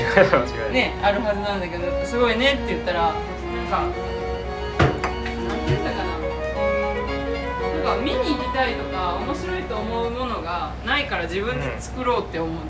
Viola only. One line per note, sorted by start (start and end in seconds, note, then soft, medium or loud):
0.00 0.18 A#4 medium
0.16 0.46 F#4 medium
0.44 0.73 G#4 medium
0.71 1.26 F#4 medium
1.80 2.31 C#4 medium
2.34 2.88 A#3 medium
2.87 3.26 G#3 medium
3.27 3.39 F#3 medium
3.40 3.92 F3 medium
3.94 4.95 F#3 medium
4.97 6.00 A#3 medium
6.02 6.48 D#3 medium
6.55 7.01 G#3 medium
7.07 7.53 C#4 medium
7.59 8.06 F#3 medium
8.12 8.59 B3 medium
8.65 9.13 C#4 medium
9.20 9.68 F#3 medium
9.75 10.09 F#3 medium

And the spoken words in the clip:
間違いない間違いない。ねあるはずなんだけどすごいねって言ったらなんかなんて言ったかな。なんか見に行きたいとか面白いと思うものがないから自分で作ろうって思っ